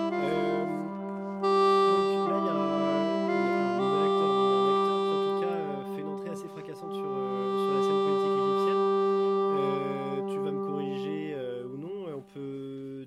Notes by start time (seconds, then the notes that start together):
Already playing: G3
0.11 F4
1.43 G4
2.27 F4
2.31 E4
3.28 F4
3.79 G4
6.76 G3 G4